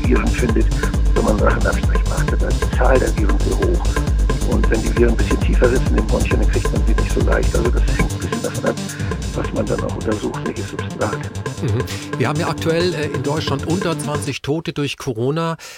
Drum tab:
RD |--x---x---x---x-|--x---x---x---x-|--x---x---x---x-|--x---x---x---x-|
HH |xxoxxxoxxxoxxxox|xxoxxxoxxxoxxxox|xxoxxxoxxxoxxxox|xxoxxxoxxxoxxxox|
SH |xx-xxx-xxx-xxx-x|xx-xxx-xxx-xxx-x|xx-xxx-xxx-xxx-x|xx-xxx-xxx-xxx-x|
SD |-r--r--r--r--r--|-r--r--r--r--r--|r--r--r--r--r--r|--r--r--r--r--r-|
BD |o---o---o---o---|o---o---o---o---|o---o---o---o---|o---o---o---o---|

RD |--x---x---x---x-|----------------|----------------|----------------|
HH |xxoxxxoxxxoxxxox|xxoxxxoxxxoxxxox|xxoxxxoxxxoxxxox|xxoxxxoxxxoxxxox|
SH |xx-xxx-xxx-xxx-x|----------------|----------------|----------------|
SD |-r--r--r--r--r--|-r--r--r--r--r--|r--r--r--r--r--r|--r--r--r--r--r-|
BD |o---o-----------|----------------|----------------|----------------|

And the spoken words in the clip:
Viren findet, wenn man einen Rachenabstrich macht. Da ist die Zahl der Viren sehr hoch. Und wenn die Viren ein bisschen tiefer sitzen im Bronchien, dann kriegt man sie nicht so leicht. Also das hängt ein bisschen davon ab, was man dann auch untersucht, welches Substrat. Mhm. Wir haben ja aktuell äh, in Deutschland unter 20 Tote durch Corona